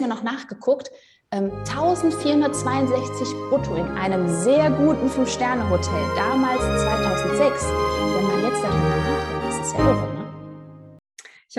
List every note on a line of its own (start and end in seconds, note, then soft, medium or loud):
1.47 1.76 G#1 soft
1.47 2.51 G#2 soft
1.47 3.51 G#3 soft
1.47 2.54 G#4 medium
1.47 3.51 C5 soft
1.47 2.42 G#5 medium
1.47 2.49 G#5 medium
1.47 3.51 D#6 soft
1.64 2.68 D#3 soft
1.82 1.96 D#3 soft
1.82 2.86 C4 soft
1.82 1.91 C4 soft
1.82 1.96 C4 soft
1.82 1.91 D#4 soft
1.82 2.49 G#4 soft
2.01 2.35 G#4 soft
2.18 2.31 D#3 soft
2.18 2.26 C4 soft
2.18 2.31 C4 soft
2.18 2.26 D#4 soft
2.18 3.21 D#5 soft
2.36 3.03 G#4 soft
2.45 2.52 C#6 medium
2.52 2.81 G#1 medium
2.52 3.56 G#2 soft
2.52 2.86 F4 soft
2.52 3.55 C5 medium
2.52 3.55 C6 medium
2.69 3.56 D#3 soft
2.87 3.00 D#3 soft
2.87 2.99 C4 soft
2.87 3.56 C4 soft
2.87 2.95 C4 soft
2.87 3.55 D#4 soft
2.87 2.95 D#4 soft
3.04 3.38 G#4 soft
3.21 3.34 D#3 soft
3.21 3.34 C4 soft
3.21 3.30 C4 soft
3.21 3.30 D#4 soft
3.21 3.56 D#5 soft
3.39 4.56 G#4 soft
3.54 3.82 C#2 medium
3.54 4.56 C#3 soft
3.54 4.56 G#3 soft
3.54 3.88 F4 soft
3.54 3.89 A#4 medium
3.54 5.53 C#5 medium
3.54 3.87 A#5 medium
3.54 3.88 A#5 medium
3.54 4.55 F6 soft
3.71 4.56 G#3 soft
3.87 4.00 F3 soft
3.87 4.00 C#4 soft
3.87 4.87 C#4 soft
3.87 3.96 C#4 soft
3.87 3.96 F4 soft
3.87 4.54 G#4 medium
3.87 4.23 G#4 medium
3.87 4.55 G#5 medium
3.87 4.54 G#5 medium
4.06 4.38 F4 soft
4.22 4.34 F3 soft
4.22 4.35 C#4 soft
4.22 4.31 C#4 soft
4.22 4.55 F4 medium
4.22 4.31 F4 soft
4.22 5.58 C#5 soft
4.39 4.56 F4 soft
4.55 4.83 D#2 medium
4.55 5.58 D#3 medium
4.55 5.56 G3 medium
4.55 4.87 G4 medium
4.55 4.88 G4 medium
4.55 4.88 G5 medium
4.55 5.57 D#6 soft
4.71 5.58 A#3 soft
4.88 5.01 G3 soft
4.88 4.96 C#4 medium
4.88 5.01 C#4 soft
4.88 5.58 C#4 soft
4.88 5.58 D#4 medium
4.88 4.96 G4 soft
4.88 5.57 A#4 medium
4.88 5.57 D#5 medium
5.06 5.39 G4 soft
5.22 5.35 G3 soft
5.22 5.31 C#4 soft
5.22 5.35 C#4 medium
5.22 5.30 G4 medium
5.22 5.58 A#4 medium
5.40 5.58 G4 soft
5.56 5.85 F2 medium
5.56 7.63 F3 medium
5.56 7.58 G#3 medium
5.56 5.90 G#4 medium
5.56 6.58 C5 medium
5.56 6.60 C5 medium
5.56 6.57 C6 medium
5.56 6.57 C6 loud
5.56 7.62 F6 medium
5.73 6.60 C4 medium
5.90 6.04 G#3 medium
5.90 5.98 C4 medium
5.90 6.04 C4 medium
5.90 7.10 F4 soft
5.90 5.98 G#4 medium
5.90 6.26 A#4 medium
6.09 6.42 G#4 soft
6.25 6.38 G#3 medium
6.25 6.34 C4 medium
6.25 6.38 C4 medium
6.25 6.59 G#4 medium
6.25 6.34 G#4 medium
6.25 6.60 C5 medium
6.43 7.27 G#4 medium
6.58 6.87 C#2 medium
6.58 7.63 C#3 medium
6.58 6.93 A#4 medium
6.58 7.61 C#5 medium
6.58 7.30 D#5 loud
6.58 7.28 D#6 loud
6.75 8.69 G#3 medium
6.93 7.06 G#3 medium
6.93 7.63 C#4 medium
6.93 7.01 C#4 medium
6.93 7.06 F4 medium
6.93 7.60 G#4 medium
6.93 7.01 G#4 medium
7.11 7.44 F4 medium
7.28 7.40 G#3 medium
7.28 7.36 C#4 medium
7.28 7.41 F4 medium
7.28 8.14 G#4 medium
7.28 7.36 G#4 medium
7.28 7.63 C#5 medium
7.28 7.61 C#6 medium
7.28 7.62 C#6 loud
7.45 7.63 F4 medium
7.61 7.90 D#2 medium
7.61 8.66 D#3 medium
7.61 8.38 G#3 medium
7.61 8.65 G#4 medium
7.61 8.08 C5 loud
7.61 8.39 C5 medium
7.61 8.32 C6 loud
7.61 9.56 D#6 medium
7.78 8.69 C4 medium
7.96 8.10 G#3 medium
7.96 8.05 C4 medium
7.96 9.21 D#4 medium
7.96 8.10 D#4 medium
7.96 8.05 G#4 medium
8.15 8.50 G#4 medium
8.33 8.46 G#3 medium
8.33 8.42 C4 medium
8.33 8.46 D#4 medium
8.33 8.65 G#4 medium
8.33 8.42 G#4 medium
8.33 8.69 C5 medium
8.33 8.67 G#5 loud
8.51 8.69 G#4 medium
8.66 8.96 D#2 medium
8.66 9.80 D#3 medium
8.66 9.56 A#3 medium
8.66 9.39 G4 loud
8.66 9.41 A#4 medium
8.66 9.56 C#5 medium
8.66 9.41 G5 loud
9.02 9.17 A#3 medium
9.02 9.16 C#4 medium
9.02 9.11 C#4 medium
9.02 9.11 A#4 medium
9.22 9.59 D#4 medium
9.41 9.55 A#3 medium
9.41 9.55 C#4 medium
9.41 9.49 C#4 medium
9.41 9.60 G4 medium
9.41 9.78 A#4 medium
9.41 9.49 A#4 medium
9.41 9.78 A#5 medium
9.60 9.77 D#4 medium
9.75 9.98 G#1 medium
9.75 9.98 G#2 medium
9.75 9.98 G#3 medium
9.75 9.93 G#3 medium
9.75 9.98 C4 medium
9.75 9.93 C4 medium
9.75 9.92 D#4 medium
9.75 9.98 D#4 medium
9.75 9.98 G#4 medium
9.75 9.98 C5 medium
9.75 9.93 D#5 medium
9.75 9.98 C6 loud
9.75 9.98 D#6 medium
9.79 9.98 D#4 medium
9.79 9.98 C5 medium
9.79 9.98 D#5 medium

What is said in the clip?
Mal noch nachgeguckt, ähm, 1462 brutto in einem sehr guten Fünf-Sterne-Hotel, damals 2006. Wenn man jetzt darüber nachdenkt, das ist ja irre, ne? Ich